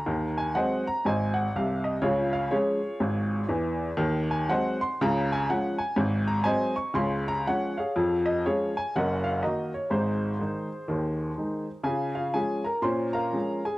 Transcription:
X:1
M:4/4
L:1/8
Q:"Swing" 1/4=122
K:Db
V:1 name="Upright piano"
b a [ceg] b [cea] g f e | [FAd] f [FAd]4 z2 | z a [ceg] c' b a g a | z b [cea] d' c' b [dg] [Adf]- |
[Adf] e [FAd] a [Beg] f [GBe] d | [EAc]6- [EAc] z | [Aa] [Ff] [Aa] [Bb] [cc'] [Bfb]2 [Aa] |]
V:2 name="Upright piano" clef=bass
[E,,E,]2 [G,A,C]2 [A,,,A,,]2 [C,,C,]2 | [D,,D,]2 [F,A,D]2 [A,,,A,,]2 [_F,,_F,]2 | [E,,E,]2 [G,A,C]2 [D,,D,]2 [F,A,D]2 | [A,,,A,,]2 [G,A,C]2 [D,,D,]2 [F,A,D]2 |
[F,,F,]2 [F,A,D]2 [G,,,G,,]2 [E,B,E]2 | [A,,,A,,]2 [E,A,E]2 [E,,E,]2 [E,A,E]2 | [D,F]2 [F,A,D]2 [B,,D]2 [F,A,D]2 |]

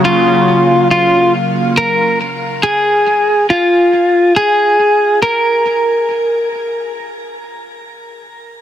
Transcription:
X:1
M:4/4
L:1/8
Q:1/4=139
K:Gblyd
V:1 name="Clean electric guitar"
F4 F2 z2 | B2 z2 A4 | F4 A4 | B6 z2 |
z8 |]
V:2 name="Analog synth pad" clef=bass
[D,G,B,f]8 | z8 | z8 | z8 |
z8 |]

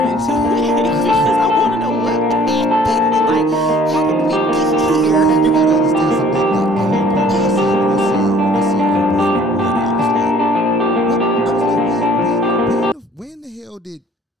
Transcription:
X:1
M:4/4
L:1/16
Q:"Swing 16ths" 1/4=74
K:Bb
V:1 name="Clean electric guitar"
B,, D B, D F, A B, A B,, D B, D F, A B, A | E, E B, E F, G B, G E, E B, E F, G B, G | G,, D B, D F, G B, G G,, D B, D F, G B,, G | B,, D B, D F, G B, G B,, D B, D F, G B, G |]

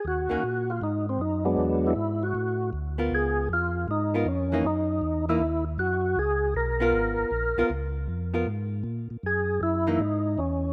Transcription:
X:1
M:4/4
L:1/8
Q:"Swing" 1/4=157
K:Dbmix
V:1 name="Tonewheel organ"
G3 F E =C E z | z =E2 G3 z2 | A2 F2 E2 D2 | E3 _F2 z G2 |
A2 B6 | z8 | A2 _F2 E2 D2 |]
V:2 name="Tonewheel organ"
z6 z [G,A,C=D]- | [G,A,C=D]2 z6 | z8 | z8 |
z8 | z8 | z8 |]
V:3 name="Hollow-body jazz guitar"
z [E,B,DG] z6 | z6 z [CFB]- | [CFB]2 z3 [CFB] z [_F,B,E] | z3 [_F,B,E] z4 |
z3 [CFB]3 z [CFB] | z3 [CFB] z4 | z3 [_F,B,E] z4 |]
V:4 name="Tonewheel organ" clef=bass
E,, E,, B,,2 A,,2 G,,2 | =E,,2 ^G,,2 =A,,2 =D,,2 | D,,2 F,,2 A,,2 F,,2 | G,,2 _F,,2 E,,2 G,,2 |
D,,2 C,,2 A,,, A,,, B,,, B,,, | D,,2 F,,2 A,,2 B,, B,, | G,,2 G,,2 A,,2 _F,,2 |]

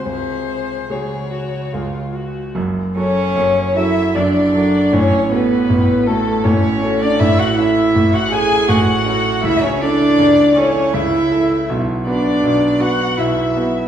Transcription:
X:1
M:3/4
L:1/16
Q:1/4=80
K:F#m
V:1 name="Violin"
^B4 c6 z2 | z2 c4 e2 d4 | c2 B4 A2 c3 d | e f e3 f g2 f4 |
e c d4 c2 e4 | z2 d4 f2 e4 |]
V:2 name="Violin"
G4 G2 F2 ^E2 F2 | z2 c4 e2 d4 | c2 B4 A2 c3 d | e f e3 f g2 f4 |
e c d4 c2 e4 | z2 d4 f2 e4 |]
V:3 name="Cello"
^B,,4 C,6 z2 | z2 C4 E2 D4 | C2 B,4 A,2 C3 D | E F E3 F G2 F4 |
E C D4 C2 E4 | z2 D4 F2 E4 |]
V:4 name="Grand piano"
C,,4 [G,FG]4 [C,,G,^EG]4 | [F,,,F,,]2 [F,FA]2 [F,,,F,,]2 [F,FA]2 [F,,,F,,]2 [F,FA]2 | [A,,,A,,]2 [CFA]2 [A,,,A,,]2 [CFA]2 [A,,,A,,]2 [CFA]2 | [A,,,A,,]2 [CEA]2 [A,,,A,,]2 [CEA]2 [A,,,A,,]2 [CEA]2 |
[C,,C,]2 [EA]2 [C,,C,]2 [EA]2 [C,,C,]2 [EA]2 | [B,,,B,,]2 [B,FB]2 [B,,,B,,]2 [B,FB]2 [B,,,B,,]2 [B,FB]2 |]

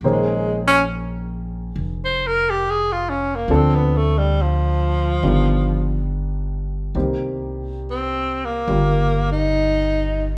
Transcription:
X:1
M:4/4
L:1/16
Q:"Swing" 1/4=69
K:Bbdor
V:1 name="Tenor saxophone"
A,2 D2 z4 z c B G A F D B, | C _C =A, G, F,8 z4 | z4 C2 B,4 E6 |]
V:2 name="Grand piano"
[E,B,DAc]16 | [F,=A,C=D=A]8 [E,G,=B,DF]8 | [E,G,B,CG]8 [G,B,F]8 |]
V:3 name="Upright bass" clef=bass
B,,,8 F,,,8 | =D,,8 G,,,8 | C,,8 G,,,8 |]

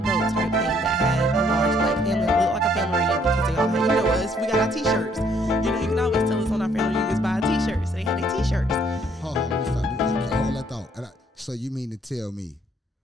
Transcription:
X:1
M:4/4
L:1/16
Q:1/4=187
K:Am
V:1 name="Accordion"
[ac']2 [fa]2 [ac']2 [eg]2 [ea]2 [fa]4 [ce]2 | [df]8 z8 | [fa]2 [eg]2 [fa]2 [df]2 [cf]2 [Bd]2 [Ad]2 [Ac]2 | [Ace]2 [Ace]2 z4 [Ace]2 z2 [Ace]2 z2 |
z16 | z16 | z16 | z16 |
z16 |]
V:2 name="Clean electric guitar"
z16 | z4 A2 c2 d2 e2 f3 z | z16 | z2 g2 e2 e2 c4 A4 |
E4 E2 G2 A8 | z16 | z16 | z16 |
c2 z12 z2 |]
V:3 name="Upright piano"
z2 [CEA]2 [CEA]2 [CEA]2 z4 [CEA]2 z2 | z2 [DFA]2 [DFA]2 [DFA]2 z4 [DFA]2 z2 | z2 [CFA]2 [CFA]2 [CFA]2 z4 [CFA]2 z2 | [CEA]2 [CEA]2 z4 [CEA]2 z2 [CEA]2 z2 |
z4 [CEA]2 [CEA]2 z4 [CEA]2 z2 | z4 [DFA]2 [DFA]2 z4 [DFA]2 z2 | z4 [CFA]2 [CFA]2 z4 [CFA]2 z2 | z4 [B,E^G]2 [B,EG]2 z2 ^g2 [B,EGe]2 d2 |
[CEA]2 z12 z2 |]
V:4 name="Upright bass" clef=bass
A,,,8 E,,4 C,,4 | D,,8 A,,,4 E,,4 | F,,8 C,,4 A,,4 | A,,,2 A,,,2 z4 A,,,2 z2 A,,,2 z2 |
A,,,8 E,,4 A,,,4 | D,,8 A,,,4 D,,4 | F,,8 C,,4 F,,4 | E,,8 B,,,2 E,,2 D,,2 B,,,2 |
A,,,2 z12 z2 |]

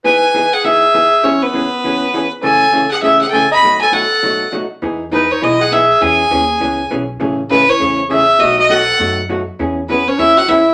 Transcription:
X:1
M:4/4
L:1/16
Q:"Swing" 1/4=201
K:E
V:1 name="Fiddle"
g6 f2 e8 | c2 B12 z2 | g6 f2 e2 f3/2 =g/2 ^g2 b2- | b2 g2 f8 z4 |
z4 B2 c2 d2 f2 e4 | g12 z4 | z4 B2 c4 z2 e4 | d2 d2 f6 z6 |
z4 B2 c2 e2 f2 e4 |]
V:2 name="Clarinet"
B6 G2 G8 | C2 B,12 z2 | A6 G2 G2 G3/2 A/2 A2 d2- | d2 A2 A8 z4 |
z4 D2 D2 E2 G2 G4 | G12 z4 | z4 C2 E4 z2 G4 | F2 F2 A6 z6 |
z4 B,2 C2 E2 F2 E4 |]
V:3 name="Hollow-body jazz guitar"
[E,B,DG]2 z2 [E,B,DG]2 z2 [E,B,DG]2 z2 [E,B,DG]2 z2 | [E,B,CG]2 z2 [E,B,CG]2 z2 [E,B,CG]2 z2 [E,B,CG]2 z2 | [A,,C,E,A,CG]2 z2 [A,,C,E,A,CG]2 z2 [A,,C,E,A,CG]2 z2 [A,,C,E,A,CG]2 z2 | [B,,F,A,DF]2 z2 [B,,F,A,DF]2 z2 [B,,F,A,DF]2 z2 [B,,F,A,DF]2 z2 |
[E,B,DG]2 z2 [E,B,DG]2 z2 [E,B,DG]2 z2 [E,B,DG]2 z2 | [E,B,CG]2 z2 [E,B,CG]2 z2 [E,B,CG]2 z2 [E,B,CG]2 z2 | [C,E,A,CG]2 z2 [C,E,A,CG]2 z2 [C,E,A,CG]2 z2 [C,E,A,CG]2 z2 | [B,,F,A,DF]2 z2 [B,,F,A,DF]2 z2 [B,,F,A,DF]2 z2 [B,,F,A,DF]2 z2 |
[E,B,CG]2 z2 [E,B,CG]2 z2 [E,B,CG]2 z2 [E,B,CG]2 z2 |]
V:4 name="Upright bass" clef=bass
z16 | z16 | z16 | z16 |
E,,8 B,,,8 | E,,4 D,,4 C,,4 B,,,4 | A,,,8 E,,8 | B,,,8 F,,8 |
E,,8 D,,4 E,,4 |]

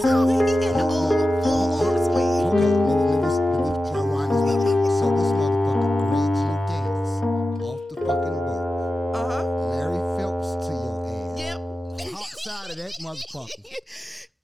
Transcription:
X:1
M:11/8
L:1/8
Q:1/4=82
K:Fm
V:1 name="French horn"
C2 E2 E F2 G A F z | G8- G z2 | c8- c3 |]
V:2 name="Felt piano"
C A C A C A C A, C F C | G B, G B, G B, =D D B B, B | [FAcf]8- [FAcf]3 |]
V:3 name="Bass clarinet" clef=bass
F,,8- F,,3 | G,,8- G,,3 | F,,8- F,,3 |]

